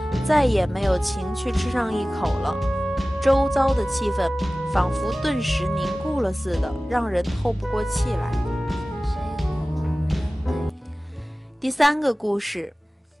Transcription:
0.00 0.13 D2 medium
0.00 0.47 A4 medium
0.10 0.45 C2 loud
0.10 0.82 A3 medium
0.10 0.82 C4 medium
0.10 0.83 D4 medium
0.10 0.84 E4 medium
0.10 0.84 A4 medium
0.10 snare loud
0.10 closed hi-hat medium
0.46 0.81 G#1 medium
0.46 shaker medium
0.78 0.87 G4 medium
0.83 1.51 C#2 loud
0.83 1.23 G#4 medium
0.83 kick loud
0.83 closed hi-hat medium
1.20 1.94 F#4 medium
1.20 shaker soft
1.53 2.22 E2 loud
1.53 snare loud
1.53 closed hi-hat medium
1.88 2.41 G#3 medium
1.88 2.42 B3 medium
1.88 2.42 D#4 medium
1.88 2.43 E4 medium
1.88 2.43 F#4 medium
1.88 shaker medium
1.92 2.50 G#4 loud
2.25 2.93 F#2 medium
2.25 kick loud
2.25 closed hi-hat loud
2.49 2.98 C#5 medium
2.62 kick medium
2.62 closed hi-hat medium
2.62 shaker medium
2.97 3.65 D2 loud
2.97 3.71 C#5 medium
2.97 snare medium
2.97 closed hi-hat medium
3.32 kick medium
3.32 shaker medium
3.68 4.36 C#2 loud
3.68 4.41 B4 loud
3.68 kick loud
3.68 closed hi-hat medium
4.05 shaker medium
4.39 4.73 D#2 loud
4.39 4.79 B4 medium
4.39 snare loud
4.39 closed hi-hat medium
4.74 5.09 B1 loud
4.74 5.02 G#3 medium
4.74 5.02 B3 medium
4.74 5.02 D#4 medium
4.74 5.03 E4 medium
4.74 5.03 G#4 medium
4.74 5.15 C#5 loud
4.74 kick medium
4.74 closed hi-hat soft
4.74 shaker medium
5.11 5.79 D#2 medium
5.11 5.43 D#5 loud
5.11 closed hi-hat medium
5.43 5.50 D#5 medium
5.48 6.19 C#5 medium
5.48 kick medium
5.48 shaker medium
5.83 6.50 D2 medium
5.83 snare medium
5.83 closed hi-hat medium
6.18 shaker medium
6.53 7.27 C#2 loud
6.53 6.97 B3 medium
6.53 6.98 C#4 medium
6.53 6.98 D#4 medium
6.53 6.99 E4 medium
6.53 6.99 G#4 medium
6.53 kick loud
6.53 closed hi-hat medium
6.91 shaker soft
7.24 7.94 G#1 loud
7.24 snare loud
7.24 closed hi-hat medium
7.62 8.00 B4 loud
7.62 shaker medium
7.96 8.64 A#1 loud
7.96 8.47 G#4 loud
7.96 kick loud
7.96 closed hi-hat medium
8.30 8.75 A#3 medium
8.30 8.76 D4 medium
8.30 8.76 F4 medium
8.30 8.76 F#4 medium
8.30 8.77 G#4 medium
8.30 kick medium
8.30 closed hi-hat medium
8.30 shaker medium
8.46 8.94 A#4 medium
8.68 9.36 E2 medium
8.68 snare medium
8.68 closed hi-hat medium
8.92 9.40 G#4 medium
9.03 kick medium
9.03 shaker soft
9.39 10.07 D#2 medium
9.39 9.63 F#4 medium
9.39 kick loud
9.39 closed hi-hat medium
9.61 10.00 D#4 medium
9.61 9.66 E4 soft
9.76 shaker soft
10.10 10.46 C#2 loud
10.10 snare loud
10.10 closed hi-hat medium
10.45 10.70 D#2 medium
10.45 10.70 B3 medium
10.45 10.70 C4 medium
10.45 10.70 E4 medium
10.45 10.70 F#4 medium
10.45 10.70 G#4 loud
10.45 shaker medium

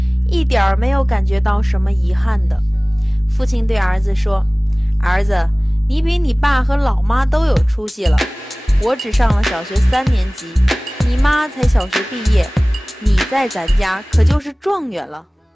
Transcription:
0.00 2.54 B1 medium
2.56 7.54 G#1 medium
7.57 kick loud
7.57 shaker soft
7.88 open hi-hat medium
7.88 shaker medium
8.06 8.17 B1 loud
8.06 claves medium
8.06 shaker soft
8.20 clap loud
8.20 shaker soft
8.51 open hi-hat medium
8.51 shaker medium
8.68 8.79 F#1 medium
8.68 shaker soft
8.82 shaker soft
8.99 claves medium
9.13 9.27 F#1 loud
9.13 open hi-hat medium
9.13 shaker medium
9.30 kick loud
9.30 shaker soft
9.45 clap loud
9.45 shaker soft
9.75 9.89 B1 loud
9.75 open hi-hat medium
9.75 shaker medium
9.93 claves medium
9.93 shaker soft
10.07 kick loud
10.07 shaker soft
10.38 open hi-hat loud
10.38 shaker medium
10.56 10.67 B1 loud
10.56 shaker soft
10.70 clap loud
10.70 shaker soft
10.87 claves medium
11.00 kick loud
11.00 open hi-hat medium
11.00 shaker medium
11.18 11.29 F#1 loud
11.18 shaker soft
11.32 shaker soft
11.63 11.77 F#1 medium
11.63 kick loud
11.63 open hi-hat medium
11.63 shaker medium
11.80 claves medium
11.80 shaker soft
11.94 clap loud
11.94 shaker soft
12.25 12.40 B1 loud
12.25 open hi-hat medium
12.25 shaker medium
12.43 shaker soft
12.57 kick loud
12.57 shaker soft
12.74 claves medium
12.88 open hi-hat medium
12.88 shaker medium
13.06 13.17 G#1 loud
13.06 shaker soft
13.19 clap loud
13.19 shaker soft
13.51 open hi-hat medium
13.51 shaker medium
13.68 13.79 D#1 medium
13.68 claves medium
13.68 shaker soft
13.82 shaker soft
14.13 14.27 D#2 loud
14.13 open hi-hat medium
14.13 shaker medium
14.31 kick loud
14.31 shaker soft

